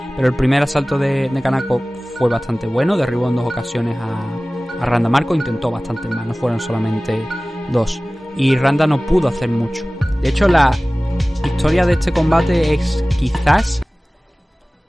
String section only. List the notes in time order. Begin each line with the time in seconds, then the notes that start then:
Already playing: F3 D#4 G#4
0.49 G3 A#4
2.39 F3 C#4
6.20 D#4 G#4
8.11 G3 D#4 A#4
10.01 F3 C#4 A#4